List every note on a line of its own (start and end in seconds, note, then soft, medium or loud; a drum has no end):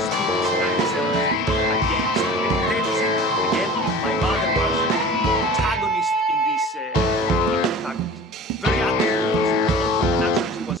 0.00 0.79 A2 medium
0.00 0.11 E3 medium
0.00 0.12 A3 medium
0.00 0.13 C4 medium
0.00 0.13 E4 medium
0.11 0.45 E3 medium
0.11 0.31 A3 medium
0.11 0.30 C4 medium
0.11 0.29 E4 medium
0.11 0.44 D5 medium
0.11 open hi-hat medium
0.28 0.88 F#2 medium
0.28 0.46 A3 medium
0.28 0.46 C4 medium
0.28 0.48 E4 medium
0.45 0.79 E3 medium
0.45 0.63 A3 medium
0.45 0.62 C4 medium
0.45 0.62 E4 medium
0.45 0.77 C5 medium
0.45 open hi-hat medium
0.62 0.80 A3 medium
0.62 0.81 C4 medium
0.62 0.82 E4 medium
0.79 1.49 A2 medium
0.79 1.13 E3 medium
0.79 1.15 A3 medium
0.79 1.15 C4 medium
0.79 1.16 E4 loud
0.79 1.28 B4 medium
0.79 snare loud
0.79 open hi-hat medium
0.96 1.26 D3 medium
1.13 1.49 E3 medium
1.13 1.33 A3 medium
1.13 1.31 C4 medium
1.13 1.30 E4 medium
1.13 open hi-hat medium
1.13 low conga medium
1.30 1.50 A3 medium
1.30 1.50 C4 medium
1.30 1.51 E4 medium
1.30 high conga medium
1.47 1.77 A2 medium
1.47 2.16 A2 medium
1.47 1.81 E3 medium
1.47 1.82 A3 medium
1.47 1.82 C4 loud
1.47 2.13 C5 medium
1.47 kick loud
1.47 open hi-hat medium
1.51 1.83 E4 loud
1.81 2.16 E3 medium
1.81 2.00 A3 medium
1.81 1.99 C4 medium
1.81 1.98 E4 medium
1.81 kick medium
1.81 open hi-hat soft
1.98 2.17 A3 medium
1.98 2.17 C4 medium
1.98 2.17 E4 medium
1.98 high conga medium
2.16 2.77 F#2 medium
2.16 3.52 A2 medium
2.16 2.50 E3 medium
2.16 2.51 A3 medium
2.16 2.51 C4 medium
2.16 2.52 E4 medium
2.16 2.69 D5 medium
2.16 snare loud
2.16 open hi-hat medium
2.50 2.84 E3 medium
2.50 2.84 A3 medium
2.50 2.86 C4 medium
2.50 2.86 E4 medium
2.50 kick medium
2.50 open hi-hat soft
2.50 high conga medium
2.50 low conga medium
2.68 2.87 C5 medium
2.68 high conga medium
2.84 3.30 A2 loud
2.84 3.18 E3 medium
2.84 3.04 A3 medium
2.84 3.03 C4 medium
2.84 3.02 E4 medium
2.84 3.84 C5 medium
2.84 open hi-hat medium
3.03 3.19 A3 medium
3.03 3.19 C4 medium
3.03 3.20 E4 medium
3.18 3.53 E3 medium
3.18 3.36 A3 medium
3.18 3.36 C4 medium
3.18 3.34 E4 medium
3.18 open hi-hat soft
3.35 3.67 F#2 medium
3.35 3.53 A3 medium
3.35 3.53 C4 medium
3.35 3.53 E4 medium
3.52 4.20 A2 medium
3.52 3.88 E3 medium
3.52 3.88 A3 medium
3.52 3.88 C4 medium
3.52 3.89 E4 medium
3.52 snare loud
3.52 open hi-hat medium
3.87 4.21 E3 medium
3.87 4.06 A3 medium
3.87 4.05 C4 medium
3.87 4.04 E4 medium
3.87 open hi-hat soft
3.87 low conga medium
4.05 4.35 A2 medium
4.05 4.21 A3 medium
4.05 4.22 C4 medium
4.05 4.22 E4 medium
4.05 high conga medium
4.22 4.89 A2 medium
4.22 4.55 E3 medium
4.22 4.56 A3 loud
4.22 4.56 C4 medium
4.22 4.57 E4 medium
4.22 4.29 C5 medium
4.22 kick loud
4.22 open hi-hat medium
4.30 4.37 D5 medium
4.36 4.86 C5 medium
4.56 4.86 E2 medium
4.56 4.89 E3 medium
4.56 4.74 A3 medium
4.56 4.73 C4 medium
4.56 4.72 E4 medium
4.56 kick medium
4.56 open hi-hat soft
4.73 4.90 A3 medium
4.73 4.91 C4 medium
4.73 4.91 E4 medium
4.73 high conga medium
4.90 5.56 A2 medium
4.90 5.24 E3 medium
4.90 5.24 A3 loud
4.90 5.25 C4 medium
4.90 5.26 E4 loud
4.90 5.40 B4 medium
4.90 snare loud
4.90 open hi-hat medium
5.24 5.40 A2 medium
5.24 5.57 E3 medium
5.24 5.57 A3 medium
5.24 5.57 C4 medium
5.24 5.58 E4 medium
5.24 kick medium
5.24 open hi-hat soft
5.24 high conga medium
5.24 low conga medium
5.40 5.56 A4 medium
5.40 high conga medium
5.59 6.58 A4 medium
5.59 kick loud
5.59 crash medium
6.95 7.28 A2 loud
6.95 7.27 A2 medium
6.95 7.28 E3 loud
6.95 7.29 A3 loud
6.95 kick loud
6.95 open hi-hat medium
6.95 low conga medium
7.29 7.61 F2 medium
7.29 7.62 F3 medium
7.29 7.63 C4 loud
7.29 7.63 F4 medium
7.29 kick loud
7.29 low conga medium
7.47 high conga medium
7.64 snare loud
7.64 open hi-hat medium
7.99 low conga medium
8.32 open hi-hat medium
8.50 high conga medium
8.65 8.98 C2 loud
8.65 8.98 C3 loud
8.65 8.99 G3 medium
8.65 8.99 C4 loud
8.65 kick loud
8.65 high conga medium
8.99 9.67 A2 medium
8.99 9.64 A2 loud
8.99 9.66 E3 loud
8.99 9.67 A3 medium
8.99 snare loud
8.99 open hi-hat medium
9.34 high conga medium
9.34 low conga medium
9.67 10.01 A2 loud
9.67 10.00 A2 medium
9.67 10.01 E3 medium
9.67 10.01 A3 loud
9.67 kick loud
9.67 open hi-hat medium
9.67 low conga medium
10.01 10.34 F2 medium
10.01 10.35 F3 medium
10.01 10.35 C4 loud
10.01 10.35 F4 loud
10.01 kick loud
10.01 low conga medium
10.19 high conga medium
10.37 snare loud
10.37 open hi-hat medium
10.70 low conga medium